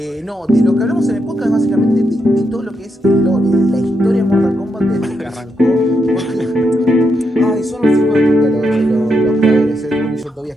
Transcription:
0.49 A3 B3 D4 G4
0.97 A3 B3 D4 G4
1.44 A3 B3 D4 G4
1.76 A3 B3 D4 G4
2.25 A3 B3 D4 G4
3.04 G3 B3 E4 G4
3.52 G3 B3 E4 G4
4.00 G3 B3 E4 G4
4.32 G3 B3 E4 G4
4.80 G3 B3 E4 G4
5.59 B3 C4 E4 A4
6.08 B3 C4 E4 A4
6.55 B3 C4 E4 A4
6.87 B3 C4 E4 A4
7.36 B3 C4 E4 A4
7.83 A3 D4 F#4 A4
8.15 A3 D4 F#4 A4
8.63 A3 D4 F#4 A4
9.10 A3 D4 F#4 A4
9.42 A3 D4 F#4 A4
9.91 A3 D4 F#4 A4

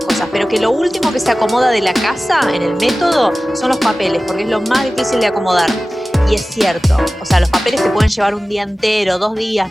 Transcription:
Already playing: D#4 E4 B4 C#5
0.01 closed hi-hat
0.10 snare
0.33 E4 F#4 G4 D5
0.56 closed hi-hat
0.94 closed hi-hat
1.03 snare, closed hi-hat
1.26 F#4 G#4 A4 E5, closed hi-hat
1.49 closed hi-hat
1.87 closed hi-hat
1.96 snare
2.42 D4 A4 B4 C#5, closed hi-hat
2.80 closed hi-hat
2.89 snare, closed hi-hat
3.12 D#4 E4 B4 C#5, closed hi-hat
3.35 closed hi-hat
3.73 closed hi-hat
3.82 snare
4.05 E4 F#4 G4 D5
4.28 closed hi-hat
4.66 closed hi-hat
4.75 snare, closed hi-hat
4.98 F#4 G#4 A4 E5, closed hi-hat
5.13 closed hi-hat
5.21 closed hi-hat
5.59 closed hi-hat
5.68 snare
6.05 closed hi-hat
6.14 D4 A4 B4 C#5, kick, closed hi-hat
6.37 open hi-hat
6.52 closed hi-hat
6.61 snare, closed hi-hat
6.84 kick, open hi-hat
6.98 D#4 E4 B4 C#5
7.07 closed hi-hat
7.30 kick, snare, open hi-hat
7.45 closed hi-hat
7.54 snare
7.68 snare
7.77 E4 F#4 G4 D5, open hi-hat
8.00 kick, closed hi-hat

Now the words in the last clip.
cosas, pero que lo último que se acomoda de la casa en el método son los papeles, porque es lo más difícil de acomodar. Y es cierto, o sea, los papeles te pueden llevar un día entero, dos días,